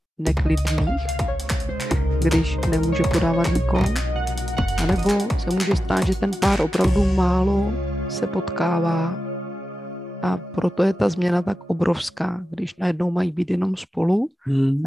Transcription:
0.27 C#2 C#3, closed hi-hat
0.37 kick
0.46 C3 D#5
0.53 G#3
0.57 closed hi-hat
0.68 clap, closed hi-hat
0.78 kick
0.87 F5
1.07 F5, closed hi-hat
1.19 D#4, kick, closed hi-hat
1.28 C#5
1.37 D#5, closed hi-hat
1.50 kick, clap, closed hi-hat
1.60 closed hi-hat
1.69 C5
1.81 clap, closed hi-hat
1.90 C#2 A#4, kick, closed hi-hat
2.22 closed hi-hat
2.31 A#4, kick, clap, closed hi-hat
2.58 C5
2.63 kick, closed hi-hat
2.72 A#4, closed hi-hat
2.83 closed hi-hat
2.92 C#5
3.04 G#1, kick, closed hi-hat
3.11 kick, clap, closed hi-hat
3.18 kick
3.33 C#5
3.45 kick, clap, closed hi-hat
3.55 B1 B2 F#4 F#5, closed hi-hat
3.62 F#3
3.72 A#4 D#5
3.76 kick
3.79 kick
3.81 kick
3.84 kick, closed hi-hat
3.96 clap, closed hi-hat
4.11 C#4
4.16 F#5
4.27 closed hi-hat
4.38 closed hi-hat
4.48 closed hi-hat
4.57 F#1 F#5, kick
4.68 closed hi-hat
4.79 clap, closed hi-hat
4.89 kick, closed hi-hat
4.92 closed hi-hat
4.96 D#5, closed hi-hat
4.99 closed hi-hat
5.03 closed hi-hat
5.06 clap, closed hi-hat
5.09 closed hi-hat
5.20 closed hi-hat
5.30 kick, closed hi-hat
5.51 closed hi-hat
5.61 clap, closed hi-hat
5.71 kick
5.97 closed hi-hat
6.02 kick, closed hi-hat
6.12 closed hi-hat
6.33 closed hi-hat
6.43 kick, clap, closed hi-hat
6.46 clap
6.48 clap
6.51 clap
6.53 clap, closed hi-hat
6.56 clap
6.58 clap
6.61 clap
6.74 clap, closed hi-hat
6.81 C#2 C#3 C#5, kick, closed hi-hat, crash
6.88 G#3, closed hi-hat
6.96 F4
7.02 C#5
7.09 D#5

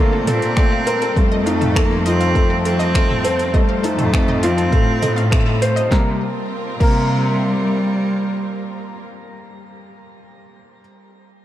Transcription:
Already playing: D3 G3 A3 A#3 C4 D4 F4 A4 A#4
0.13 A4
0.27 A#2 C4 A4, closed hi-hat, mid tom
0.42 closed hi-hat
0.57 A3 D5, finger snap, kick, closed hi-hat
0.72 F5
0.87 A4 A#4, closed hi-hat
1.02 A4, closed hi-hat
1.16 F2 G3 A3, kick, closed hi-hat
1.32 D#5
1.46 A3 D#4 F5, closed hi-hat
1.61 A4, closed hi-hat, mid tom
1.75 A3 A#3 A4, finger snap, kick, closed hi-hat
2.05 C4 F4 D#5, closed hi-hat
2.20 F5, closed hi-hat
2.35 A3 A4, kick, closed hi-hat
2.50 A4
2.64 C4 A4, closed hi-hat
2.79 D#5, closed hi-hat
2.94 A3 F5, finger snap, kick, closed hi-hat
3.09 A4, mid tom
3.24 A4 C5, closed hi-hat
3.39 closed hi-hat
3.54 G3 A3 D#5, kick, closed hi-hat
3.69 F5
3.83 A3 D#4 A4, closed hi-hat
3.98 F2 A4, closed hi-hat, mid tom
4.13 C4, finger snap, kick, closed hi-hat
4.28 D#5, mid tom
4.43 C4 F4 F5, closed hi-hat
4.58 A4, closed hi-hat
4.72 A2 A3 A4, kick, closed hi-hat
5.02 A2 A4 D#5, closed hi-hat, mid tom
5.16 F5, closed hi-hat
5.31 A3 A4, finger snap, kick, closed hi-hat
5.46 A4
5.62 C5, closed hi-hat
5.76 D#5, closed hi-hat
5.91 C3 G3 A#3 A#4, kick, snare
6.01 C4
6.10 F4
6.19 A#4
6.80 C3 G3 A#3 A#4, kick, crash

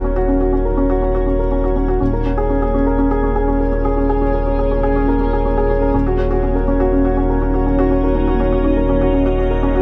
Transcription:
Already playing: D#1 A#3 C#4 D#4 F#4 A#4 C#5
0.04 C#4
0.16 F#4
0.29 C#4
0.41 F#4
0.53 C#4
0.65 A#4
0.77 C#4
0.90 F#4
1.02 C#4
1.15 F#4
1.27 C#4
1.39 A#4
1.51 C#4
1.64 F#4
1.76 C#4
1.88 F#4
2.01 D#1 C#4 F4 G#4
2.13 A#4
2.25 C#4
2.38 G#4
2.50 C#4
2.62 G#4
2.74 C#4
2.87 A#4
2.99 C#4
3.11 G#4
3.23 C#4
3.36 G#4
3.48 C#4
3.60 A#4
3.72 C#4
3.85 G#4
3.97 C#4
4.09 G#4
4.21 C#4
4.34 A#4
4.46 C#4
4.59 G#4
4.71 C#4
4.83 G#4
4.96 C#4
5.08 A#4
5.21 C#4
5.33 G#4
5.45 C#4
5.57 G#4
5.70 C#4
5.82 A#4
5.94 D#1 C#4 D#4 F#4
6.07 F#4
6.19 C#4
6.31 F#4
6.43 C#4
6.55 A#4
6.68 C#4
6.80 F#4
6.93 C#4
7.05 F#4
7.17 C#4
7.29 A#4
7.42 C#4
7.54 F#4
7.66 C#4
7.79 F#4
7.91 C#4 D#5
8.03 A#4
8.15 C#4
8.28 F#4
8.40 C#4
8.52 F#4
8.64 C#4
8.77 A#4
8.89 C#4
9.01 F#4
9.14 C#4
9.26 F#4
9.38 C#4
9.50 A#4
9.63 C#4
9.76 F#4

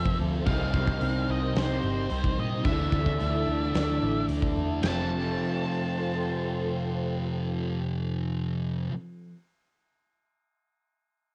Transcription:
Already playing: F1 F2 C3 F3 A3 C4 F4 G4 A4 C5 E5 A5
0.06 kick
0.19 D2 A3
0.45 C2 C3 D#3 G3 C4 D#4 A#4 F5 G5, kick, open hi-hat
0.73 C2 A#3, kick
0.87 kick
1.00 C2 C3 G3 A#3 C4, open hi-hat
1.29 C2 C4 D#5
1.54 C2 C3 G3 C4 G4 C5, snare, open hi-hat
1.83 G1 C4
2.09 C2 C3 G3 C4 G4, open hi-hat
2.24 kick
2.38 A#2 A#3 D#5
2.64 D2 D3 E3 A3 D4 E4 A4 D5 E5 A5, kick, open hi-hat
2.92 D2 A3, kick
3.06 kick
3.18 D2 D3 E3 A3 D4, open hi-hat
3.47 D2 A3
3.73 D2 D3 A3 D4, snare, open hi-hat
4.02 A1 A3
4.28 D2 D3 A3 D4, open hi-hat
4.42 kick
4.56 E2 E3
4.81 F1 F2 C3 F3 A3 C4 F4 A4 C5 G5 A5, snare, ride bell
4.85 F3 C4 G4

